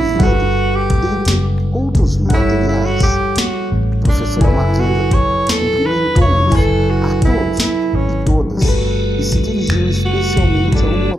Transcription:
Already playing: fingered electric bass G#1, reed electric piano F#3 E4 G#4 A4 C#5, tenor saxophone E4
0.15 reed electric piano G3 F#5
0.20 fingered electric bass G1, tenor saxophone F#4, reed electric piano A4, kick, closed hi-hat
0.27 reed electric piano B4
0.76 tenor saxophone G4
0.90 kick, closed hi-hat
1.25 fingered electric bass F#1, snare, closed hi-hat
1.95 fingered electric bass F#1, kick, closed hi-hat
2.25 reed electric piano G3 F#5
2.30 fingered electric bass G1, tenor saxophone E4, reed electric piano A4, kick, closed hi-hat
2.36 reed electric piano C#5
2.69 tenor saxophone E4
2.86 tenor saxophone F#4
3.00 tenor saxophone G4, kick, closed hi-hat
3.36 tenor saxophone F#4, muted fingered electric bass stroke, snare, closed hi-hat
3.72 fingered electric bass A1
4.05 tenor saxophone D4, kick, closed hi-hat
4.36 reed electric piano F#3 E4
4.41 fingered electric bass F#1, tenor saxophone E4, reed electric piano A4 G#5, kick, closed hi-hat
4.47 reed electric piano B4
4.80 tenor saxophone F#4
5.11 tenor saxophone C#5, kick, closed hi-hat
5.47 fingered electric bass E1, tenor saxophone A4, snare, closed hi-hat
5.86 tenor saxophone B4
6.16 fingered electric bass F1, kick, closed hi-hat
6.21 tenor saxophone C#5
6.47 reed electric piano F#3 E4
6.52 fingered electric bass F#1, reed electric piano A4 G#5, kick, closed hi-hat
6.56 tenor saxophone A4, reed electric piano B4
6.90 tenor saxophone F#4
7.22 tenor saxophone E4, kick, closed hi-hat
7.57 tenor saxophone E4, muted fingered electric bass stroke, snare, closed hi-hat
7.93 fingered electric bass G#1, tenor saxophone C#4
8.27 kick, closed hi-hat
8.57 reed electric piano G3 F#4
8.61 fingered electric bass G1, tonewheel organ A3 B3 F#4, reed electric piano A4, kick, closed hi-hat, crash
8.69 reed electric piano B4
9.32 kick, closed hi-hat
9.67 fingered electric bass F#1, finger snap, closed hi-hat
10.05 tenor saxophone F#4
10.37 fingered electric bass F#1, kick, closed hi-hat
10.68 reed electric piano G3 F#4
10.72 fingered electric bass G1, tonewheel organ E3, tenor saxophone D4, reed electric piano A4, kick, closed hi-hat
10.79 reed electric piano D5

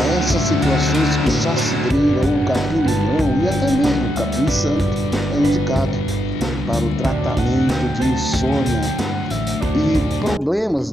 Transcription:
Already playing: overdriven electric guitar D3 F#3, clean electric guitar D3 F#3 A3 D4 F#4 C5, distorted electric guitar D3 A3 D4, soft synth lead F#5
0.00 picked electric bass D2, overdriven electric guitar A3 D4 F#4 C5
0.30 picked electric bass G2, overdriven electric guitar D3 F#3 A3 D4 F#4 C5, soft synth lead E5, kick, ride
0.62 picked electric bass D2, overdriven electric guitar D3 F#3 A3 D4 F#4 C5, soft synth lead F#5, ride
0.94 overdriven electric guitar D3 F#3 A3 D4 F#4 C5, ride
1.26 picked electric bass A2, overdriven electric guitar D3 F#3 A3 D4 F#4 C5, kick, snare, ride
1.57 overdriven electric guitar D3 F#3 A3 D4 F#4, clean electric guitar D3 F#3 A3 D4 F#4 C5, ride
1.61 overdriven electric guitar C5
1.89 picked electric bass G1, distorted electric guitar G2 D3, clean electric guitar G3 B3 D4 F#4 B4, soft synth lead D5, kick, closed hi-hat
1.93 distorted electric guitar G3
2.22 picked electric bass G1, soft synth lead F#5, kick, closed hi-hat
2.54 picked electric bass G1, snare, closed hi-hat
2.86 picked electric bass G1, clean electric guitar G3 B3 D4 F#4 B4, soft synth lead A5, closed hi-hat
3.19 picked electric bass G1, distorted electric guitar G2 D3 G3, soft synth lead G5, kick, closed hi-hat
3.51 picked electric bass G1, closed hi-hat
3.67 closed hi-hat
3.83 picked electric bass C2, soft synth lead F#5, snare, closed hi-hat
4.15 picked electric bass D2, soft synth lead E5, closed hi-hat
4.32 closed hi-hat
4.47 picked electric bass G1, distorted electric guitar G2 D3 G3, clean electric guitar G3 B3 D4 F#4 B4, soft synth lead D5, kick, closed hi-hat
4.79 picked electric bass G1, kick, closed hi-hat
4.96 closed hi-hat
5.12 picked electric bass G1, snare, closed hi-hat
5.44 picked electric bass G1, clean electric guitar G3 B3 D4 F#4 B4, closed hi-hat
5.76 picked electric bass G1, distorted electric guitar G2 D3 G3, kick, closed hi-hat
6.08 picked electric bass G1, closed hi-hat
6.40 picked electric bass C2, snare, closed hi-hat
6.72 picked electric bass D2, closed hi-hat
7.04 picked electric bass D2, distorted electric guitar D3 A3 D4, clean electric guitar D3 F#3 A3 D4 F#4 C5, soft synth lead D5, kick, closed hi-hat
7.37 picked electric bass D2, soft synth lead F#5, kick, closed hi-hat
7.69 picked electric bass D2, soft synth lead G5, snare, closed hi-hat
8.00 picked electric bass D2, clean electric guitar D3 F#3 A3 D4 F#4 C5, soft synth lead A5, closed hi-hat
8.32 picked electric bass D2, distorted electric guitar D3 A3 D4, soft synth lead G5, kick, closed hi-hat
8.51 snare
8.65 picked electric bass D2, soft synth lead G5, closed hi-hat
8.82 closed hi-hat
8.98 picked electric bass G2, soft synth lead F#5, snare, closed hi-hat
9.30 picked electric bass A1, soft synth lead E5, closed hi-hat
9.46 closed hi-hat
9.60 picked electric bass D2, clean electric guitar D3 F#3 A3 D4 F#4 C5, distorted electric guitar D3 A3 D4, soft synth lead D5, kick, closed hi-hat
9.94 picked electric bass D2, kick, closed hi-hat
10.10 closed hi-hat
10.26 picked electric bass D2, snare, closed hi-hat

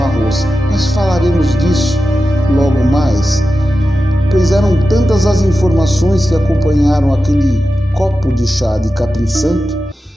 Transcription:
Already playing: synth drone C2 G2, ambient pad C4 D#4 D5, synth texture D5
9.35 synth drone C2 G2, synth bell D#4

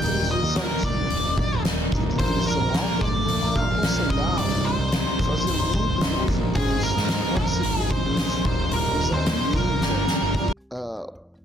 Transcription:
Already playing: lead electric guitar G5
0.01 picked electric bass D#1, clean electric guitar D#2 A#2 D#3 G3 A#3 D#4, open hi-hat
0.31 lead electric guitar D#5
0.42 picked electric bass D#2, clean electric guitar D#3 G3 A#3 D#4
0.55 clean electric guitar D#2 A#2 D#3 G3 A#3 D#4, lead electric guitar A#4, snare, open hi-hat
0.69 clean electric guitar D#3 G3 A#3 D#4
0.83 picked electric bass C2, lead electric guitar D5, kick
0.97 muted clean electric guitar stroke
1.10 picked electric bass D#1, open hi-hat
1.24 clean electric guitar D#3 G3 A#3 D#4
1.37 clean electric guitar D#3 G3 A#3 D#4, kick
1.51 picked electric bass D#1, muted clean electric guitar stroke
1.64 clean electric guitar D#2 A#2 D#3 G3 A#3 D#4, snare, open hi-hat
1.92 picked electric bass C1, clean electric guitar D#3 G3 A#3 D#4, kick
2.06 clean electric guitar D#3 G3 A#3 D#4
2.18 picked electric bass A#1, clean electric guitar A#2 F3 A#3 D4 F4 A#4, lead electric guitar C5, kick, open hi-hat
2.47 lead electric guitar A#4
2.60 picked electric bass A#1, clean electric guitar A#3 D4 F4 A#4
2.73 clean electric guitar A#2 F3 A#3 D4 F4 A#4, snare, open hi-hat
2.87 clean electric guitar A#3 D4 F4 A#4
3.01 picked electric bass G1, lead electric guitar D5, kick
3.16 muted clean electric guitar stroke
3.28 picked electric bass A#1, open hi-hat
3.43 clean electric guitar A#3 D4 F4 A#4
3.56 clean electric guitar A#3 D4 F4 A#4, lead electric guitar F5, kick
3.70 picked electric bass A#1
3.83 clean electric guitar A#2 F3 A#3 D4 F4 A#4, snare, open hi-hat
4.10 picked electric bass C1, clean electric guitar C2 G2 C3 G3 D#4, lead electric guitar D#5, kick
4.24 clean electric guitar C3 G3 D#4
4.38 picked electric bass C1, clean electric guitar C2 G2 C3 G3 D#4, lead electric guitar D5, open hi-hat
4.65 lead electric guitar C5
4.78 picked electric bass C2, clean electric guitar C3 G3 D#4
4.92 clean electric guitar C2 G2 C3 G3 D#4, snare, open hi-hat
5.06 clean electric guitar C3 G3 D#4
5.19 picked electric bass A#1, kick
5.33 muted clean electric guitar stroke
5.47 picked electric bass C1, open hi-hat
5.59 clean electric guitar C3 G3 D#4
5.72 clean electric guitar G2 C3 G3 D#4, kick
5.87 picked electric bass C1, muted clean electric guitar stroke
6.00 clean electric guitar C2 G2 C3 G3 D#4, snare, open hi-hat
6.27 picked electric bass A#1, clean electric guitar G2 C3 G3 D#4, kick
6.41 clean electric guitar C3 G3 D#4
6.54 picked electric bass G#1, clean electric guitar G#2 D#3 G#3 C4 D#4 G#4, lead electric guitar G#4, kick, open hi-hat
6.83 lead electric guitar A#4
6.95 picked electric bass G#2, clean electric guitar G#3 C4 D#4 G#4, snare
7.08 clean electric guitar G#2 D#3 G#3 C4 D#4 G#4, snare, open hi-hat
7.22 clean electric guitar G#3 C4 D#4 G#4
7.36 picked electric bass F2, lead electric guitar A#4, kick
7.51 muted clean electric guitar stroke
7.63 picked electric bass G#1, open hi-hat
7.77 clean electric guitar G#3 C4 D#4 G#4, lead electric guitar G#4
7.90 clean electric guitar G#3 C4 D#4 G#4, lead electric guitar C5, kick
8.05 picked electric bass A#1, muted clean electric guitar stroke
8.17 clean electric guitar G#2 D#3 G#3 C4 D#4 G#4, snare, open hi-hat
8.44 picked electric bass D#1, clean electric guitar D#2 A#2 D#3 G3 A#3 D#4, lead electric guitar C5, kick
8.59 clean electric guitar D#3 G3 A#3 D#4
8.71 picked electric bass D#1, clean electric guitar D#2 A#2 D#3 G3 A#3 D#4, lead electric guitar A#4, open hi-hat
9.12 picked electric bass D#2, clean electric guitar G3 A#3 D#4, lead electric guitar C5
9.16 clean electric guitar D#3
9.26 clean electric guitar D#2 A#2 D#3 G3 A#3 D#4, snare, open hi-hat
9.40 clean electric guitar D#3 G3 A#3 D#4
9.53 picked electric bass C2, lead electric guitar A#4, kick
9.67 muted clean electric guitar stroke
9.80 picked electric bass G1, clean electric guitar G2 D3 G3 A#3 D4 G4, snare
9.93 clean electric guitar G3 A#3 D4 G4
10.07 clean electric guitar G3 A#3 D4 G4, snare
10.21 picked electric bass G1, muted clean electric guitar stroke
10.34 clean electric guitar G2 D3 G3 A#3 D4 G4, kick
10.48 kick

